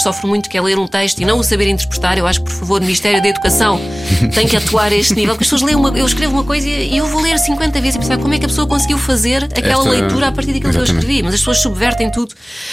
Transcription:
0, 0, Header, 1, 3, 480
1, 0, Start_track
1, 0, Key_signature, -3, "minor"
1, 0, Tempo, 1138520
1, 1454, Time_signature, 4, 2, 24, 8
1, 5137, End_track
2, 0, Start_track
2, 0, Title_t, "Grand piano"
2, 0, Program_c, 0, 0
2, 0, Control_c, 0, 64, 127
2, 0, Note_on_c, 0, 56, 45
2, 0, Note_on_c, 0, 60, 41
2, 0, Note_on_c, 0, 63, 42
2, 0, Note_on_c, 0, 67, 50
2, 0, Note_on_c, 0, 79, 94
2, 485, Note_off_c, 0, 79, 0
2, 521, Note_on_c, 0, 75, 53
2, 809, Note_off_c, 0, 60, 0
2, 815, Note_on_c, 0, 60, 37
2, 828, Note_on_c, 0, 65, 42
2, 1298, Note_off_c, 0, 75, 0
2, 1324, Note_on_c, 0, 79, 90
2, 1441, Note_off_c, 0, 56, 0
2, 1452, Note_off_c, 0, 60, 0
2, 1455, Note_off_c, 0, 65, 0
2, 1455, Note_on_c, 0, 56, 55
2, 1457, Note_off_c, 0, 63, 0
2, 1458, Note_on_c, 0, 60, 48
2, 1459, Note_on_c, 0, 62, 50
2, 1460, Control_c, 0, 64, 0
2, 1462, Note_off_c, 0, 79, 0
2, 1462, Note_on_c, 0, 65, 61
2, 1466, Note_off_c, 0, 67, 0
2, 1486, Note_on_c, 0, 77, 75
2, 1522, Control_c, 0, 64, 127
2, 1930, Note_off_c, 0, 77, 0
2, 2402, Note_on_c, 0, 58, 53
2, 2409, Note_off_c, 0, 56, 0
2, 2411, Note_off_c, 0, 60, 0
2, 2411, Note_off_c, 0, 62, 0
2, 2411, Note_on_c, 0, 59, 48
2, 2413, Note_off_c, 0, 65, 0
2, 2414, Control_c, 0, 64, 0
2, 2415, Note_on_c, 0, 63, 48
2, 2426, Note_on_c, 0, 65, 56
2, 2491, Control_c, 0, 64, 127
2, 2919, Note_on_c, 0, 75, 73
2, 3060, Note_off_c, 0, 75, 0
2, 3085, Note_on_c, 0, 77, 85
2, 3327, Note_off_c, 0, 77, 0
2, 3340, Note_off_c, 0, 58, 0
2, 3346, Note_on_c, 0, 58, 56
2, 3362, Note_on_c, 0, 60, 48
2, 3369, Note_off_c, 0, 59, 0
2, 3371, Note_off_c, 0, 63, 0
2, 3372, Control_c, 0, 64, 0
2, 3376, Note_off_c, 0, 65, 0
2, 3379, Note_on_c, 0, 63, 48
2, 3394, Note_on_c, 0, 67, 64
2, 3456, Control_c, 0, 64, 127
2, 4154, Note_off_c, 0, 63, 0
2, 4160, Note_on_c, 0, 63, 41
2, 4166, Note_on_c, 0, 65, 38
2, 4167, Note_off_c, 0, 67, 0
2, 4173, Note_on_c, 0, 67, 46
2, 4835, Note_on_c, 0, 75, 82
2, 4979, Note_off_c, 0, 75, 0
2, 4996, Note_on_c, 0, 77, 86
2, 5137, Note_off_c, 0, 58, 0
2, 5137, Note_off_c, 0, 60, 0
2, 5137, Note_off_c, 0, 63, 0
2, 5137, Note_off_c, 0, 65, 0
2, 5137, Note_off_c, 0, 67, 0
2, 5137, Note_off_c, 0, 77, 0
2, 5137, End_track
3, 0, Start_track
3, 0, Title_t, "Upright bass"
3, 0, Program_c, 1, 32
3, 0, Note_on_c, 1, 41, 80
3, 474, Note_off_c, 1, 41, 0
3, 496, Note_on_c, 1, 36, 76
3, 961, Note_off_c, 1, 36, 0
3, 977, Note_on_c, 1, 39, 68
3, 1438, Note_off_c, 1, 39, 0
3, 1453, Note_on_c, 1, 38, 85
3, 2391, Note_off_c, 1, 38, 0
3, 2409, Note_on_c, 1, 31, 83
3, 3196, Note_off_c, 1, 31, 0
3, 3212, Note_on_c, 1, 34, 66
3, 3356, Note_off_c, 1, 34, 0
3, 3368, Note_on_c, 1, 36, 92
3, 4309, Note_off_c, 1, 36, 0
3, 4327, Note_on_c, 1, 31, 83
3, 5120, Note_off_c, 1, 31, 0
3, 5137, End_track
0, 0, End_of_file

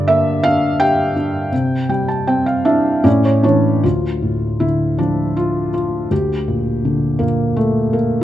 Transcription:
0, 0, Header, 1, 2, 480
1, 0, Start_track
1, 0, Tempo, 733496
1, 998, Time_signature, 3, 2, 24, 8
1, 1490, Tempo, 781250
1, 2450, Tempo, 756620
1, 3890, Tempo, 724638
1, 5295, End_track
2, 0, Start_track
2, 0, Title_t, "Felt piano"
2, 0, Program_c, 0, 0
2, 0, Control_c, 0, 64, 127
2, 0, Note_on_c, 0, 43, 71
2, 0, Note_on_c, 0, 50, 52
2, 0, Note_on_c, 0, 74, 83
2, 50, Note_on_c, 0, 76, 97
2, 56, Note_on_c, 0, 58, 61
2, 285, Note_on_c, 0, 77, 103
2, 292, Note_on_c, 0, 62, 63
2, 295, Note_off_c, 0, 76, 0
2, 522, Note_on_c, 0, 79, 101
2, 524, Note_on_c, 0, 67, 60
2, 527, Note_off_c, 0, 77, 0
2, 731, Note_off_c, 0, 50, 0
2, 751, Note_off_c, 0, 62, 0
2, 760, Note_on_c, 0, 62, 57
2, 969, Note_off_c, 0, 43, 0
2, 975, Note_off_c, 0, 58, 0
2, 984, Note_off_c, 0, 67, 0
2, 992, Note_off_c, 0, 62, 0
2, 996, Note_on_c, 0, 48, 75
2, 1006, Control_c, 0, 64, 0
2, 1010, Note_off_c, 0, 74, 0
2, 1134, Control_c, 0, 64, 127
2, 1230, Note_off_c, 0, 79, 0
2, 1238, Note_on_c, 0, 55, 56
2, 1239, Note_on_c, 0, 79, 72
2, 1356, Note_off_c, 0, 79, 0
2, 1364, Note_on_c, 0, 81, 71
2, 1480, Note_off_c, 0, 81, 0
2, 1489, Note_on_c, 0, 60, 60
2, 1489, Note_on_c, 0, 79, 77
2, 1598, Note_off_c, 0, 79, 0
2, 1604, Note_on_c, 0, 77, 74
2, 1715, Note_off_c, 0, 77, 0
2, 1718, Note_on_c, 0, 64, 59
2, 1719, Note_on_c, 0, 62, 87
2, 1721, Note_on_c, 0, 76, 74
2, 1940, Note_off_c, 0, 48, 0
2, 1942, Note_off_c, 0, 55, 0
2, 1947, Note_off_c, 0, 76, 0
2, 1951, Note_off_c, 0, 60, 0
2, 1955, Note_off_c, 0, 64, 0
2, 1957, Note_on_c, 0, 45, 72
2, 1957, Note_on_c, 0, 61, 85
2, 1959, Note_on_c, 0, 74, 70
2, 1970, Note_off_c, 0, 62, 0
2, 1974, Control_c, 0, 64, 0
2, 2066, Control_c, 0, 64, 127
2, 2075, Note_off_c, 0, 74, 0
2, 2087, Note_on_c, 0, 73, 73
2, 2197, Note_off_c, 0, 73, 0
2, 2200, Note_on_c, 0, 62, 81
2, 2206, Note_on_c, 0, 73, 76
2, 2208, Note_on_c, 0, 52, 56
2, 2212, Note_off_c, 0, 61, 0
2, 2431, Note_off_c, 0, 45, 0
2, 2431, Note_off_c, 0, 73, 0
2, 2442, Note_off_c, 0, 52, 0
2, 2447, Note_on_c, 0, 65, 62
2, 2451, Note_on_c, 0, 38, 48
2, 2453, Note_off_c, 0, 62, 0
2, 2459, Control_c, 0, 64, 0
2, 2577, Control_c, 0, 64, 127
2, 2693, Note_on_c, 0, 45, 37
2, 2932, Note_on_c, 0, 64, 70
2, 2935, Note_on_c, 0, 50, 45
2, 2949, Note_off_c, 0, 65, 0
2, 3174, Note_on_c, 0, 53, 45
2, 3177, Note_on_c, 0, 62, 66
2, 3180, Note_off_c, 0, 64, 0
2, 3399, Note_off_c, 0, 62, 0
2, 3419, Note_on_c, 0, 65, 73
2, 3627, Note_off_c, 0, 45, 0
2, 3645, Note_off_c, 0, 65, 0
2, 3654, Note_on_c, 0, 65, 67
2, 3864, Note_off_c, 0, 50, 0
2, 3865, Note_off_c, 0, 38, 0
2, 3868, Note_off_c, 0, 53, 0
2, 3891, Note_on_c, 0, 38, 54
2, 3894, Note_on_c, 0, 67, 72
2, 3898, Note_off_c, 0, 65, 0
2, 3899, Control_c, 0, 64, 0
2, 4019, Control_c, 0, 64, 127
2, 4134, Note_on_c, 0, 46, 45
2, 4380, Note_on_c, 0, 50, 51
2, 4605, Note_on_c, 0, 58, 74
2, 4609, Note_off_c, 0, 46, 0
2, 4619, Note_on_c, 0, 46, 49
2, 4636, Note_off_c, 0, 67, 0
2, 4854, Note_on_c, 0, 57, 76
2, 4855, Note_off_c, 0, 58, 0
2, 5097, Note_on_c, 0, 58, 68
2, 5099, Note_off_c, 0, 57, 0
2, 5295, Note_off_c, 0, 38, 0
2, 5295, Note_off_c, 0, 46, 0
2, 5295, Note_off_c, 0, 50, 0
2, 5295, Note_off_c, 0, 58, 0
2, 5295, End_track
0, 0, End_of_file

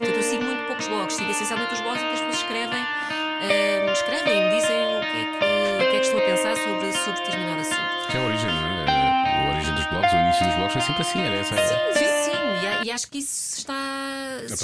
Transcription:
0, 0, Header, 1, 3, 480
1, 0, Start_track
1, 0, Tempo, 769231
1, 1698, Time_signature, 4, 2, 24, 8
1, 8006, End_track
2, 0, Start_track
2, 0, Title_t, "Electric slide guitar"
2, 0, Program_c, 0, 29
2, 0, Note_on_c, 0, 70, 82
2, 718, Note_off_c, 0, 70, 0
2, 2186, Note_on_c, 0, 74, 104
2, 2663, Note_off_c, 0, 74, 0
2, 2665, Note_on_c, 0, 75, 107
2, 3117, Note_off_c, 0, 75, 0
2, 3382, Note_on_c, 0, 74, 97
2, 3624, Note_on_c, 0, 72, 111
2, 3627, Note_off_c, 0, 74, 0
2, 4076, Note_off_c, 0, 72, 0
2, 5543, Note_on_c, 0, 79, 118
2, 5996, Note_off_c, 0, 79, 0
2, 6262, Note_on_c, 0, 77, 108
2, 7224, Note_on_c, 0, 75, 87
2, 7249, Note_off_c, 0, 77, 0
2, 7460, Note_off_c, 0, 75, 0
2, 7463, Note_on_c, 0, 74, 92
2, 8006, Note_off_c, 0, 74, 0
2, 8006, End_track
3, 0, Start_track
3, 0, Title_t, "Clean electric guitar"
3, 0, Program_c, 1, 27
3, 15, Note_on_c, 1, 62, 83
3, 250, Note_off_c, 1, 62, 0
3, 257, Note_on_c, 1, 62, 79
3, 497, Note_off_c, 1, 62, 0
3, 500, Note_on_c, 1, 63, 76
3, 736, Note_off_c, 1, 63, 0
3, 739, Note_on_c, 1, 62, 90
3, 976, Note_on_c, 1, 65, 89
3, 978, Note_off_c, 1, 62, 0
3, 1217, Note_off_c, 1, 65, 0
3, 1217, Note_on_c, 1, 63, 85
3, 1456, Note_on_c, 1, 65, 69
3, 1458, Note_off_c, 1, 63, 0
3, 1696, Note_on_c, 1, 62, 102
3, 1697, Note_off_c, 1, 65, 0
3, 1934, Note_off_c, 1, 62, 0
3, 1936, Note_on_c, 1, 63, 87
3, 2171, Note_off_c, 1, 63, 0
3, 2178, Note_on_c, 1, 63, 75
3, 2417, Note_on_c, 1, 65, 77
3, 2418, Note_off_c, 1, 63, 0
3, 2656, Note_on_c, 1, 63, 90
3, 2658, Note_off_c, 1, 65, 0
3, 2892, Note_on_c, 1, 65, 94
3, 2897, Note_off_c, 1, 63, 0
3, 3134, Note_on_c, 1, 63, 84
3, 3135, Note_off_c, 1, 65, 0
3, 3374, Note_on_c, 1, 65, 71
3, 3376, Note_off_c, 1, 63, 0
3, 3614, Note_on_c, 1, 60, 100
3, 3616, Note_off_c, 1, 65, 0
3, 3852, Note_off_c, 1, 60, 0
3, 3855, Note_on_c, 1, 63, 83
3, 4086, Note_off_c, 1, 63, 0
3, 4094, Note_on_c, 1, 63, 84
3, 4335, Note_on_c, 1, 65, 77
3, 4336, Note_off_c, 1, 63, 0
3, 4573, Note_on_c, 1, 63, 78
3, 4576, Note_off_c, 1, 65, 0
3, 4813, Note_on_c, 1, 65, 96
3, 4816, Note_off_c, 1, 63, 0
3, 5052, Note_on_c, 1, 63, 82
3, 5055, Note_off_c, 1, 65, 0
3, 5292, Note_on_c, 1, 65, 65
3, 5295, Note_off_c, 1, 63, 0
3, 5533, Note_on_c, 1, 60, 99
3, 5535, Note_off_c, 1, 65, 0
3, 5772, Note_off_c, 1, 60, 0
3, 5774, Note_on_c, 1, 63, 80
3, 6007, Note_off_c, 1, 63, 0
3, 6014, Note_on_c, 1, 63, 90
3, 6256, Note_off_c, 1, 63, 0
3, 6258, Note_on_c, 1, 65, 70
3, 6498, Note_off_c, 1, 65, 0
3, 6498, Note_on_c, 1, 63, 98
3, 6737, Note_on_c, 1, 65, 88
3, 6738, Note_off_c, 1, 63, 0
3, 6977, Note_off_c, 1, 65, 0
3, 6977, Note_on_c, 1, 63, 74
3, 7216, Note_on_c, 1, 65, 79
3, 7218, Note_off_c, 1, 63, 0
3, 7457, Note_off_c, 1, 65, 0
3, 7458, Note_on_c, 1, 62, 97
3, 7696, Note_on_c, 1, 65, 74
3, 7698, Note_off_c, 1, 62, 0
3, 7928, Note_off_c, 1, 65, 0
3, 7935, Note_on_c, 1, 65, 80
3, 8006, Note_off_c, 1, 65, 0
3, 8006, End_track
0, 0, End_of_file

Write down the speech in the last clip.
Portanto, eu sigo muito poucos blogs, sigo essencialmente os blogs em que as pessoas escrevem, ahm, escrevem e me dizem o que, é que, o que é que estão a pensar sobre, sobre determinado assunto. Que é a origem, não é? A origem dos blogs, o início dos blogs foi sempre assim, era essa. Sim, sim, sim. E, e, acho que isso se está, se perder.